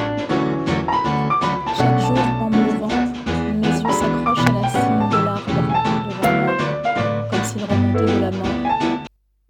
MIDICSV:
0, 0, Header, 1, 6, 480
1, 0, Start_track
1, 0, Key_signature, 2, "major"
1, 0, Tempo, 369686
1, 391, Time_signature, 4, 2, 24, 8
1, 11778, End_track
2, 0, Start_track
2, 0, Title_t, "Upright piano"
2, 0, Program_c, 0, 0
2, 379, Note_on_c, 0, 52, 59
2, 388, Note_on_c, 0, 54, 50
2, 396, Note_on_c, 0, 61, 65
2, 1145, Note_on_c, 0, 82, 69
2, 1169, Note_off_c, 0, 82, 0
2, 1202, Note_on_c, 0, 83, 102
2, 1662, Note_off_c, 0, 83, 0
2, 1690, Note_on_c, 0, 86, 86
2, 1839, Note_off_c, 0, 86, 0
2, 1850, Note_on_c, 0, 83, 84
2, 2149, Note_off_c, 0, 83, 0
2, 2161, Note_on_c, 0, 81, 78
2, 2256, Note_off_c, 0, 52, 0
2, 2260, Note_off_c, 0, 54, 0
2, 2264, Note_off_c, 0, 61, 0
2, 2312, Note_on_c, 0, 62, 59
2, 2315, Note_off_c, 0, 81, 0
2, 2318, Note_on_c, 0, 57, 51
2, 2327, Note_on_c, 0, 61, 65
2, 2335, Note_on_c, 0, 78, 83
2, 2632, Note_off_c, 0, 78, 0
2, 2644, Note_on_c, 0, 81, 80
2, 2793, Note_off_c, 0, 81, 0
2, 2812, Note_on_c, 0, 81, 97
2, 3110, Note_off_c, 0, 81, 0
2, 3261, Note_off_c, 0, 57, 0
2, 3266, Note_off_c, 0, 61, 0
2, 3275, Note_on_c, 0, 50, 48
2, 3281, Note_on_c, 0, 57, 47
2, 3286, Note_on_c, 0, 61, 50
2, 3560, Note_off_c, 0, 50, 0
2, 3563, Note_off_c, 0, 57, 0
2, 3566, Note_off_c, 0, 61, 0
2, 4183, Note_off_c, 0, 62, 0
2, 4996, Note_on_c, 0, 82, 67
2, 5019, Note_off_c, 0, 82, 0
2, 5032, Note_on_c, 0, 54, 54
2, 5040, Note_on_c, 0, 56, 48
2, 5045, Note_on_c, 0, 62, 58
2, 5054, Note_on_c, 0, 83, 94
2, 5308, Note_off_c, 0, 54, 0
2, 5312, Note_off_c, 0, 56, 0
2, 5315, Note_off_c, 0, 62, 0
2, 5509, Note_off_c, 0, 83, 0
2, 5531, Note_on_c, 0, 86, 88
2, 5681, Note_off_c, 0, 86, 0
2, 5693, Note_on_c, 0, 83, 80
2, 5991, Note_off_c, 0, 83, 0
2, 6017, Note_on_c, 0, 79, 81
2, 6149, Note_on_c, 0, 55, 59
2, 6160, Note_on_c, 0, 59, 49
2, 6164, Note_off_c, 0, 79, 0
2, 6167, Note_on_c, 0, 61, 61
2, 6174, Note_on_c, 0, 78, 86
2, 6472, Note_off_c, 0, 78, 0
2, 6494, Note_on_c, 0, 81, 74
2, 6515, Note_off_c, 0, 55, 0
2, 6521, Note_off_c, 0, 59, 0
2, 6525, Note_off_c, 0, 61, 0
2, 6642, Note_off_c, 0, 81, 0
2, 6658, Note_on_c, 0, 88, 91
2, 6954, Note_off_c, 0, 88, 0
2, 7395, Note_on_c, 0, 80, 64
2, 7418, Note_off_c, 0, 80, 0
2, 7457, Note_on_c, 0, 81, 104
2, 8069, Note_off_c, 0, 81, 0
2, 8073, Note_on_c, 0, 54, 56
2, 8083, Note_on_c, 0, 59, 51
2, 8089, Note_on_c, 0, 64, 61
2, 8100, Note_on_c, 0, 77, 97
2, 8394, Note_off_c, 0, 77, 0
2, 8405, Note_on_c, 0, 72, 85
2, 8436, Note_off_c, 0, 54, 0
2, 8442, Note_off_c, 0, 59, 0
2, 8445, Note_off_c, 0, 64, 0
2, 8557, Note_off_c, 0, 72, 0
2, 8577, Note_on_c, 0, 74, 84
2, 8873, Note_off_c, 0, 74, 0
2, 8895, Note_on_c, 0, 77, 81
2, 9042, Note_off_c, 0, 77, 0
2, 9054, Note_on_c, 0, 74, 93
2, 9351, Note_off_c, 0, 74, 0
2, 10306, Note_on_c, 0, 57, 55
2, 10316, Note_on_c, 0, 59, 52
2, 10325, Note_on_c, 0, 64, 61
2, 10583, Note_off_c, 0, 57, 0
2, 10588, Note_off_c, 0, 59, 0
2, 10593, Note_off_c, 0, 64, 0
2, 11228, Note_on_c, 0, 80, 68
2, 11252, Note_off_c, 0, 80, 0
2, 11288, Note_on_c, 0, 81, 91
2, 11778, Note_off_c, 0, 81, 0
2, 11778, End_track
3, 0, Start_track
3, 0, Title_t, "Electric slide guitar"
3, 0, Program_c, 1, 29
3, 0, Note_on_c, 1, 62, 85
3, 301, Note_off_c, 1, 62, 0
3, 11778, End_track
4, 0, Start_track
4, 0, Title_t, "Steel-string acoustic guitar"
4, 0, Program_c, 2, 25
4, 379, Note_on_c, 2, 50, 58
4, 383, Note_on_c, 2, 54, 60
4, 388, Note_on_c, 2, 57, 60
4, 391, Note_on_c, 2, 61, 58
4, 393, Note_on_c, 2, 66, 58
4, 678, Note_off_c, 2, 50, 0
4, 680, Note_off_c, 2, 54, 0
4, 682, Note_off_c, 2, 57, 0
4, 684, Note_off_c, 2, 61, 0
4, 684, Note_off_c, 2, 66, 0
4, 859, Note_on_c, 2, 50, 69
4, 868, Note_on_c, 2, 54, 79
4, 875, Note_on_c, 2, 57, 76
4, 877, Note_on_c, 2, 61, 75
4, 880, Note_on_c, 2, 66, 85
4, 1020, Note_off_c, 2, 50, 0
4, 1025, Note_off_c, 2, 54, 0
4, 1028, Note_off_c, 2, 57, 0
4, 1029, Note_off_c, 2, 61, 0
4, 1031, Note_off_c, 2, 66, 0
4, 1351, Note_on_c, 2, 50, 60
4, 1355, Note_on_c, 2, 54, 55
4, 1359, Note_on_c, 2, 57, 58
4, 1363, Note_on_c, 2, 61, 65
4, 1367, Note_on_c, 2, 66, 61
4, 1644, Note_off_c, 2, 50, 0
4, 1646, Note_off_c, 2, 54, 0
4, 1648, Note_off_c, 2, 57, 0
4, 1650, Note_off_c, 2, 61, 0
4, 1652, Note_off_c, 2, 66, 0
4, 1829, Note_on_c, 2, 50, 73
4, 1835, Note_on_c, 2, 54, 72
4, 1835, Note_on_c, 2, 57, 77
4, 1840, Note_on_c, 2, 61, 77
4, 1845, Note_on_c, 2, 66, 80
4, 1986, Note_off_c, 2, 50, 0
4, 1989, Note_off_c, 2, 54, 0
4, 1989, Note_off_c, 2, 57, 0
4, 1991, Note_off_c, 2, 61, 0
4, 1994, Note_off_c, 2, 66, 0
4, 2318, Note_on_c, 2, 47, 56
4, 2319, Note_on_c, 2, 54, 60
4, 2322, Note_on_c, 2, 57, 57
4, 2332, Note_on_c, 2, 62, 63
4, 2332, Note_on_c, 2, 66, 64
4, 2608, Note_off_c, 2, 47, 0
4, 2609, Note_off_c, 2, 54, 0
4, 2610, Note_off_c, 2, 57, 0
4, 2615, Note_off_c, 2, 62, 0
4, 2615, Note_off_c, 2, 66, 0
4, 2794, Note_on_c, 2, 47, 64
4, 2798, Note_on_c, 2, 54, 68
4, 2801, Note_on_c, 2, 57, 69
4, 2809, Note_on_c, 2, 62, 77
4, 2812, Note_on_c, 2, 66, 69
4, 2949, Note_off_c, 2, 47, 0
4, 2951, Note_off_c, 2, 54, 0
4, 2953, Note_off_c, 2, 57, 0
4, 2957, Note_off_c, 2, 62, 0
4, 2958, Note_off_c, 2, 66, 0
4, 3269, Note_on_c, 2, 47, 56
4, 3282, Note_on_c, 2, 54, 56
4, 3286, Note_on_c, 2, 57, 65
4, 3286, Note_on_c, 2, 62, 61
4, 3289, Note_on_c, 2, 66, 64
4, 3564, Note_off_c, 2, 47, 0
4, 3570, Note_off_c, 2, 54, 0
4, 3573, Note_off_c, 2, 57, 0
4, 3573, Note_off_c, 2, 62, 0
4, 3574, Note_off_c, 2, 66, 0
4, 3759, Note_on_c, 2, 47, 81
4, 3771, Note_on_c, 2, 54, 70
4, 3774, Note_on_c, 2, 57, 72
4, 3778, Note_on_c, 2, 62, 79
4, 3782, Note_on_c, 2, 66, 79
4, 3912, Note_off_c, 2, 47, 0
4, 3918, Note_off_c, 2, 54, 0
4, 3919, Note_off_c, 2, 57, 0
4, 3921, Note_off_c, 2, 62, 0
4, 3923, Note_off_c, 2, 66, 0
4, 4240, Note_on_c, 2, 52, 64
4, 4244, Note_on_c, 2, 59, 56
4, 4250, Note_on_c, 2, 62, 58
4, 4254, Note_on_c, 2, 68, 66
4, 4530, Note_off_c, 2, 52, 0
4, 4532, Note_off_c, 2, 59, 0
4, 4535, Note_off_c, 2, 62, 0
4, 4537, Note_off_c, 2, 68, 0
4, 4714, Note_on_c, 2, 52, 68
4, 4722, Note_on_c, 2, 59, 70
4, 4730, Note_on_c, 2, 68, 76
4, 4731, Note_on_c, 2, 62, 76
4, 4870, Note_off_c, 2, 52, 0
4, 4874, Note_off_c, 2, 59, 0
4, 4878, Note_off_c, 2, 62, 0
4, 4878, Note_off_c, 2, 68, 0
4, 5192, Note_on_c, 2, 52, 58
4, 5199, Note_on_c, 2, 59, 63
4, 5205, Note_on_c, 2, 62, 59
4, 5211, Note_on_c, 2, 68, 62
4, 5486, Note_off_c, 2, 52, 0
4, 5490, Note_off_c, 2, 59, 0
4, 5493, Note_off_c, 2, 62, 0
4, 5495, Note_off_c, 2, 68, 0
4, 5665, Note_on_c, 2, 52, 69
4, 5672, Note_on_c, 2, 59, 76
4, 5675, Note_on_c, 2, 62, 69
4, 5683, Note_on_c, 2, 68, 71
4, 5825, Note_off_c, 2, 52, 0
4, 5828, Note_off_c, 2, 59, 0
4, 5830, Note_off_c, 2, 62, 0
4, 5834, Note_off_c, 2, 68, 0
4, 6149, Note_on_c, 2, 49, 51
4, 6154, Note_on_c, 2, 52, 57
4, 6159, Note_on_c, 2, 57, 58
4, 6165, Note_on_c, 2, 61, 56
4, 6167, Note_on_c, 2, 67, 57
4, 6444, Note_off_c, 2, 49, 0
4, 6447, Note_off_c, 2, 52, 0
4, 6449, Note_off_c, 2, 57, 0
4, 6452, Note_off_c, 2, 61, 0
4, 6453, Note_off_c, 2, 67, 0
4, 6626, Note_on_c, 2, 49, 68
4, 6636, Note_on_c, 2, 52, 78
4, 6640, Note_on_c, 2, 57, 76
4, 6644, Note_on_c, 2, 61, 77
4, 6647, Note_on_c, 2, 67, 78
4, 6786, Note_off_c, 2, 49, 0
4, 6790, Note_off_c, 2, 52, 0
4, 6793, Note_off_c, 2, 57, 0
4, 6795, Note_off_c, 2, 61, 0
4, 6796, Note_off_c, 2, 67, 0
4, 7108, Note_on_c, 2, 49, 58
4, 7116, Note_on_c, 2, 57, 59
4, 7118, Note_on_c, 2, 52, 55
4, 7122, Note_on_c, 2, 61, 60
4, 7127, Note_on_c, 2, 67, 62
4, 7404, Note_off_c, 2, 49, 0
4, 7408, Note_off_c, 2, 57, 0
4, 7409, Note_off_c, 2, 52, 0
4, 7411, Note_off_c, 2, 61, 0
4, 7413, Note_off_c, 2, 67, 0
4, 7589, Note_on_c, 2, 49, 74
4, 7591, Note_on_c, 2, 52, 79
4, 7594, Note_on_c, 2, 57, 73
4, 7600, Note_on_c, 2, 61, 71
4, 7604, Note_on_c, 2, 67, 83
4, 7747, Note_off_c, 2, 49, 0
4, 7748, Note_off_c, 2, 52, 0
4, 7749, Note_off_c, 2, 57, 0
4, 7752, Note_off_c, 2, 61, 0
4, 7754, Note_off_c, 2, 67, 0
4, 8075, Note_on_c, 2, 50, 52
4, 8080, Note_on_c, 2, 54, 57
4, 8082, Note_on_c, 2, 57, 57
4, 8085, Note_on_c, 2, 62, 62
4, 8087, Note_on_c, 2, 71, 60
4, 8088, Note_on_c, 2, 66, 63
4, 8367, Note_off_c, 2, 50, 0
4, 8370, Note_off_c, 2, 54, 0
4, 8370, Note_off_c, 2, 57, 0
4, 8372, Note_off_c, 2, 62, 0
4, 8373, Note_off_c, 2, 71, 0
4, 8374, Note_off_c, 2, 66, 0
4, 8546, Note_on_c, 2, 50, 70
4, 8550, Note_on_c, 2, 54, 70
4, 8553, Note_on_c, 2, 57, 71
4, 8557, Note_on_c, 2, 66, 67
4, 8558, Note_on_c, 2, 62, 69
4, 8561, Note_on_c, 2, 71, 76
4, 8705, Note_off_c, 2, 50, 0
4, 8707, Note_off_c, 2, 54, 0
4, 8708, Note_off_c, 2, 57, 0
4, 8711, Note_off_c, 2, 62, 0
4, 8711, Note_off_c, 2, 66, 0
4, 8713, Note_off_c, 2, 71, 0
4, 9027, Note_on_c, 2, 50, 55
4, 9027, Note_on_c, 2, 54, 56
4, 9034, Note_on_c, 2, 62, 59
4, 9035, Note_on_c, 2, 57, 54
4, 9039, Note_on_c, 2, 66, 60
4, 9042, Note_on_c, 2, 71, 61
4, 9322, Note_off_c, 2, 50, 0
4, 9322, Note_off_c, 2, 54, 0
4, 9326, Note_off_c, 2, 62, 0
4, 9327, Note_off_c, 2, 57, 0
4, 9329, Note_off_c, 2, 66, 0
4, 9330, Note_off_c, 2, 71, 0
4, 9502, Note_on_c, 2, 50, 71
4, 9507, Note_on_c, 2, 57, 70
4, 9509, Note_on_c, 2, 54, 73
4, 9514, Note_on_c, 2, 62, 72
4, 9515, Note_on_c, 2, 66, 83
4, 9519, Note_on_c, 2, 71, 83
4, 9662, Note_off_c, 2, 50, 0
4, 9665, Note_off_c, 2, 57, 0
4, 9666, Note_off_c, 2, 54, 0
4, 9668, Note_off_c, 2, 62, 0
4, 9669, Note_off_c, 2, 66, 0
4, 9671, Note_off_c, 2, 71, 0
4, 9989, Note_on_c, 2, 55, 54
4, 9991, Note_on_c, 2, 59, 62
4, 10000, Note_on_c, 2, 64, 61
4, 10005, Note_on_c, 2, 67, 58
4, 10283, Note_off_c, 2, 55, 0
4, 10284, Note_off_c, 2, 59, 0
4, 10288, Note_off_c, 2, 64, 0
4, 10290, Note_off_c, 2, 67, 0
4, 10471, Note_on_c, 2, 55, 70
4, 10480, Note_on_c, 2, 59, 74
4, 10486, Note_on_c, 2, 64, 72
4, 10491, Note_on_c, 2, 67, 81
4, 10626, Note_off_c, 2, 55, 0
4, 10631, Note_off_c, 2, 59, 0
4, 10634, Note_off_c, 2, 64, 0
4, 10636, Note_off_c, 2, 67, 0
4, 10961, Note_on_c, 2, 55, 55
4, 10963, Note_on_c, 2, 59, 58
4, 10972, Note_on_c, 2, 64, 62
4, 10975, Note_on_c, 2, 67, 58
4, 11248, Note_off_c, 2, 55, 0
4, 11249, Note_off_c, 2, 59, 0
4, 11253, Note_off_c, 2, 64, 0
4, 11255, Note_off_c, 2, 67, 0
4, 11425, Note_on_c, 2, 55, 73
4, 11432, Note_on_c, 2, 59, 69
4, 11441, Note_on_c, 2, 64, 81
4, 11444, Note_on_c, 2, 67, 78
4, 11582, Note_off_c, 2, 55, 0
4, 11586, Note_off_c, 2, 59, 0
4, 11591, Note_off_c, 2, 64, 0
4, 11592, Note_off_c, 2, 67, 0
4, 11778, End_track
5, 0, Start_track
5, 0, Title_t, "Upright bass"
5, 0, Program_c, 3, 32
5, 0, Note_on_c, 3, 33, 85
5, 199, Note_off_c, 3, 33, 0
5, 383, Note_on_c, 3, 38, 85
5, 771, Note_off_c, 3, 38, 0
5, 870, Note_on_c, 3, 40, 80
5, 1279, Note_off_c, 3, 40, 0
5, 1347, Note_on_c, 3, 38, 75
5, 1758, Note_off_c, 3, 38, 0
5, 1830, Note_on_c, 3, 37, 74
5, 2240, Note_off_c, 3, 37, 0
5, 2310, Note_on_c, 3, 35, 99
5, 3080, Note_off_c, 3, 35, 0
5, 3274, Note_on_c, 3, 37, 88
5, 3683, Note_off_c, 3, 37, 0
5, 3753, Note_on_c, 3, 38, 70
5, 4162, Note_off_c, 3, 38, 0
5, 4233, Note_on_c, 3, 40, 94
5, 5002, Note_off_c, 3, 40, 0
5, 5195, Note_on_c, 3, 37, 82
5, 5603, Note_off_c, 3, 37, 0
5, 5673, Note_on_c, 3, 35, 77
5, 6082, Note_off_c, 3, 35, 0
5, 6152, Note_on_c, 3, 33, 94
5, 6921, Note_off_c, 3, 33, 0
5, 7110, Note_on_c, 3, 28, 85
5, 7880, Note_off_c, 3, 28, 0
5, 8075, Note_on_c, 3, 38, 90
5, 8842, Note_off_c, 3, 38, 0
5, 9034, Note_on_c, 3, 33, 80
5, 9801, Note_off_c, 3, 33, 0
5, 9996, Note_on_c, 3, 31, 99
5, 10762, Note_off_c, 3, 31, 0
5, 10949, Note_on_c, 3, 38, 81
5, 11717, Note_off_c, 3, 38, 0
5, 11778, End_track
6, 0, Start_track
6, 0, Title_t, "Drums"
6, 221, Note_on_c, 9, 38, 39
6, 351, Note_off_c, 9, 38, 0
6, 386, Note_on_c, 9, 36, 20
6, 387, Note_on_c, 9, 25, 51
6, 387, Note_on_c, 9, 38, 46
6, 516, Note_off_c, 9, 36, 0
6, 517, Note_off_c, 9, 38, 0
6, 867, Note_on_c, 9, 38, 56
6, 867, Note_on_c, 9, 44, 57
6, 868, Note_on_c, 9, 36, 19
6, 997, Note_off_c, 9, 38, 0
6, 997, Note_off_c, 9, 44, 0
6, 998, Note_off_c, 9, 36, 0
6, 1190, Note_on_c, 9, 38, 38
6, 1320, Note_off_c, 9, 38, 0
6, 1350, Note_off_c, 9, 25, 0
6, 1350, Note_on_c, 9, 25, 49
6, 1350, Note_on_c, 9, 36, 25
6, 1350, Note_on_c, 9, 38, 45
6, 1479, Note_off_c, 9, 36, 0
6, 1480, Note_off_c, 9, 38, 0
6, 1832, Note_on_c, 9, 36, 26
6, 1839, Note_on_c, 9, 38, 69
6, 1839, Note_on_c, 9, 44, 71
6, 1962, Note_off_c, 9, 36, 0
6, 1969, Note_off_c, 9, 38, 0
6, 1969, Note_off_c, 9, 44, 0
6, 2155, Note_on_c, 9, 38, 39
6, 2285, Note_off_c, 9, 38, 0
6, 2312, Note_on_c, 9, 36, 18
6, 2315, Note_off_c, 9, 25, 0
6, 2315, Note_on_c, 9, 25, 52
6, 2315, Note_on_c, 9, 38, 45
6, 2442, Note_off_c, 9, 36, 0
6, 2444, Note_off_c, 9, 38, 0
6, 2791, Note_on_c, 9, 36, 22
6, 2792, Note_on_c, 9, 38, 59
6, 2792, Note_on_c, 9, 44, 53
6, 2921, Note_off_c, 9, 36, 0
6, 2922, Note_off_c, 9, 38, 0
6, 2922, Note_off_c, 9, 44, 0
6, 3274, Note_on_c, 9, 36, 25
6, 3278, Note_off_c, 9, 25, 0
6, 3278, Note_on_c, 9, 25, 51
6, 3278, Note_on_c, 9, 38, 45
6, 3403, Note_off_c, 9, 36, 0
6, 3408, Note_off_c, 9, 38, 0
6, 3750, Note_on_c, 9, 38, 67
6, 3750, Note_on_c, 9, 44, 54
6, 3753, Note_on_c, 9, 36, 23
6, 3880, Note_off_c, 9, 38, 0
6, 3880, Note_off_c, 9, 44, 0
6, 3882, Note_off_c, 9, 36, 0
6, 4067, Note_on_c, 9, 38, 38
6, 4196, Note_off_c, 9, 38, 0
6, 4232, Note_off_c, 9, 25, 0
6, 4232, Note_on_c, 9, 25, 43
6, 4232, Note_on_c, 9, 36, 27
6, 4232, Note_on_c, 9, 38, 50
6, 4362, Note_off_c, 9, 36, 0
6, 4362, Note_off_c, 9, 38, 0
6, 4713, Note_on_c, 9, 38, 59
6, 4713, Note_on_c, 9, 44, 58
6, 4714, Note_on_c, 9, 36, 24
6, 4843, Note_off_c, 9, 36, 0
6, 4843, Note_off_c, 9, 38, 0
6, 4843, Note_off_c, 9, 44, 0
6, 5031, Note_on_c, 9, 38, 40
6, 5161, Note_off_c, 9, 38, 0
6, 5195, Note_on_c, 9, 36, 23
6, 5197, Note_off_c, 9, 25, 0
6, 5197, Note_on_c, 9, 25, 47
6, 5197, Note_on_c, 9, 38, 45
6, 5325, Note_off_c, 9, 36, 0
6, 5327, Note_off_c, 9, 38, 0
6, 5671, Note_on_c, 9, 38, 64
6, 5671, Note_on_c, 9, 44, 67
6, 5672, Note_on_c, 9, 36, 19
6, 5800, Note_off_c, 9, 38, 0
6, 5800, Note_off_c, 9, 44, 0
6, 5802, Note_off_c, 9, 36, 0
6, 5988, Note_on_c, 9, 38, 35
6, 6118, Note_off_c, 9, 38, 0
6, 6151, Note_off_c, 9, 25, 0
6, 6151, Note_on_c, 9, 25, 49
6, 6151, Note_on_c, 9, 38, 47
6, 6152, Note_on_c, 9, 36, 22
6, 6280, Note_off_c, 9, 38, 0
6, 6282, Note_off_c, 9, 36, 0
6, 6468, Note_on_c, 9, 36, 42
6, 6598, Note_off_c, 9, 36, 0
6, 6628, Note_on_c, 9, 38, 60
6, 6628, Note_on_c, 9, 44, 55
6, 6631, Note_on_c, 9, 36, 19
6, 6757, Note_off_c, 9, 38, 0
6, 6757, Note_off_c, 9, 44, 0
6, 6761, Note_off_c, 9, 36, 0
6, 6948, Note_on_c, 9, 38, 41
6, 7077, Note_off_c, 9, 38, 0
6, 7108, Note_off_c, 9, 25, 0
6, 7108, Note_on_c, 9, 25, 51
6, 7108, Note_on_c, 9, 38, 46
6, 7110, Note_on_c, 9, 36, 27
6, 7238, Note_off_c, 9, 38, 0
6, 7240, Note_off_c, 9, 36, 0
6, 7592, Note_on_c, 9, 36, 21
6, 7593, Note_on_c, 9, 38, 64
6, 7593, Note_on_c, 9, 44, 61
6, 7722, Note_off_c, 9, 36, 0
6, 7722, Note_off_c, 9, 38, 0
6, 7722, Note_off_c, 9, 44, 0
6, 7911, Note_on_c, 9, 38, 41
6, 8040, Note_off_c, 9, 38, 0
6, 8072, Note_off_c, 9, 25, 0
6, 8072, Note_on_c, 9, 25, 45
6, 8072, Note_on_c, 9, 36, 23
6, 8072, Note_on_c, 9, 38, 46
6, 8202, Note_off_c, 9, 36, 0
6, 8202, Note_off_c, 9, 38, 0
6, 8552, Note_on_c, 9, 38, 58
6, 8552, Note_on_c, 9, 44, 51
6, 8554, Note_on_c, 9, 36, 25
6, 8681, Note_off_c, 9, 38, 0
6, 8681, Note_off_c, 9, 44, 0
6, 8683, Note_off_c, 9, 36, 0
6, 8870, Note_on_c, 9, 38, 42
6, 9000, Note_off_c, 9, 38, 0
6, 9034, Note_on_c, 9, 36, 22
6, 9037, Note_off_c, 9, 25, 0
6, 9037, Note_on_c, 9, 25, 49
6, 9037, Note_on_c, 9, 38, 44
6, 9164, Note_off_c, 9, 36, 0
6, 9167, Note_off_c, 9, 38, 0
6, 9514, Note_on_c, 9, 36, 27
6, 9516, Note_on_c, 9, 38, 67
6, 9516, Note_on_c, 9, 44, 72
6, 9644, Note_off_c, 9, 36, 0
6, 9646, Note_off_c, 9, 38, 0
6, 9646, Note_off_c, 9, 44, 0
6, 9836, Note_on_c, 9, 38, 39
6, 9965, Note_off_c, 9, 38, 0
6, 9994, Note_on_c, 9, 36, 24
6, 9998, Note_off_c, 9, 25, 0
6, 9998, Note_on_c, 9, 25, 47
6, 9998, Note_on_c, 9, 38, 48
6, 10123, Note_off_c, 9, 36, 0
6, 10128, Note_off_c, 9, 38, 0
6, 10473, Note_on_c, 9, 36, 23
6, 10475, Note_on_c, 9, 38, 55
6, 10475, Note_on_c, 9, 44, 44
6, 10603, Note_off_c, 9, 36, 0
6, 10605, Note_off_c, 9, 38, 0
6, 10605, Note_off_c, 9, 44, 0
6, 10795, Note_on_c, 9, 38, 41
6, 10925, Note_off_c, 9, 38, 0
6, 10950, Note_on_c, 9, 36, 29
6, 10951, Note_off_c, 9, 25, 0
6, 10951, Note_on_c, 9, 25, 50
6, 10951, Note_on_c, 9, 38, 49
6, 11080, Note_off_c, 9, 36, 0
6, 11081, Note_off_c, 9, 38, 0
6, 11428, Note_on_c, 9, 38, 70
6, 11428, Note_on_c, 9, 44, 70
6, 11429, Note_on_c, 9, 36, 21
6, 11558, Note_off_c, 9, 38, 0
6, 11558, Note_off_c, 9, 44, 0
6, 11559, Note_off_c, 9, 36, 0
6, 11778, Note_off_c, 9, 25, 0
6, 11778, End_track
0, 0, End_of_file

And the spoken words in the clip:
Chaque jour, en me levant, mes yeux s'accrochent à la cime de l'arbre devant moi, comme s'il remontait de la mort.